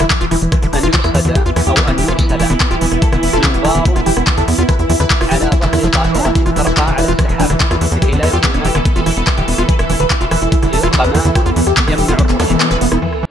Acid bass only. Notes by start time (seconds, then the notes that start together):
0.00 D3
0.21 F4
0.31 E3
0.52 E3
0.62 D3
0.83 F4
0.94 E3
1.15 E3
1.25 D3
1.46 F4
1.56 E3
1.77 E3
1.88 D3
2.08 F4
2.19 E3
2.40 E3
2.50 D3
2.71 F4
2.81 E3
3.02 E3
3.13 D3
3.33 F4
3.44 E3
3.65 E3
3.75 D3
3.96 F4
4.06 E3
4.27 E3
4.38 D3
4.58 F4
4.69 E3
4.90 E3
5.00 D3
5.21 F4
5.31 E3
5.52 E3
5.63 D3
5.73 D3
5.83 F3
5.94 E3
6.15 E4
6.25 G3
6.46 F4
6.56 E3
6.77 E3
6.88 D3
7.08 F4
7.19 E3
7.40 E3
7.50 D3
7.71 F4
7.81 E3
8.02 E3
8.13 D3
8.33 F4
8.44 E3
8.65 E3
8.75 D3
8.96 F4
9.06 E3
9.27 E3
9.38 D3
9.58 F4
9.69 E3
9.90 E3
10.00 D3
10.21 F4
10.31 E3
10.52 E3
10.62 D3
10.83 F4
10.94 E3
11.15 E3
11.25 D3
11.46 F4
11.56 E3
11.77 E3
11.88 D3
12.08 F4
12.19 E3
12.40 B3
12.50 E3
12.71 F3
12.81 B3
12.92 E4
13.02 E3